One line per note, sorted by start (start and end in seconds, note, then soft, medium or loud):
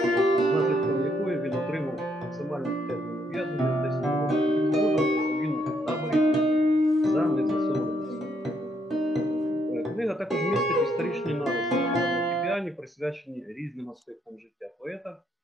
0.00 0.37 D4 soft
0.00 0.36 F4 medium
0.00 0.16 A#4 medium
0.15 0.79 A#2 medium
0.15 1.08 G4 medium
0.38 2.64 D4 medium
0.60 1.52 F3 soft
0.83 1.47 A#2 medium
1.52 2.16 A#2 medium
1.52 1.96 F3 soft
1.98 4.30 F3 soft
2.21 2.85 A#2 medium
2.65 4.26 D4 soft
2.89 3.54 A#2 medium
3.34 4.26 F4 soft
3.59 4.03 C3 medium
4.03 4.29 D3 medium
4.29 4.93 D#3 medium
4.29 5.87 D#4 soft
4.29 4.72 G4 soft
4.29 4.73 C#5 soft
4.72 5.20 G4 soft
4.72 4.97 D#5 medium
4.97 5.62 D#3 medium
4.97 5.90 C#5 medium
5.20 6.59 A#4 medium
5.66 6.31 D#3 medium
5.88 6.12 F4 medium
6.12 6.32 D#4 medium
6.34 7.00 D#3 medium
6.34 8.18 D#4 medium
7.04 7.69 D#3 medium
7.04 7.48 G3 soft
7.49 9.81 G3 soft
7.75 8.40 D#3 medium
8.21 9.82 C#4 soft
8.45 9.10 D#3 medium
8.90 9.82 D#4 soft
9.15 9.80 D#3 medium
9.85 10.49 A#2 medium
10.30 11.46 G#4 soft
10.30 10.54 C#5 medium
10.53 11.18 A#2 medium
10.53 10.77 C#5 medium
10.77 12.17 A#4 medium
10.99 11.71 A#3 soft
11.26 11.89 A#2 medium
11.46 11.93 F4 medium
11.71 12.54 F3 soft
11.71 11.94 C#4 medium
11.94 12.54 A#2 medium
11.94 12.54 F4 medium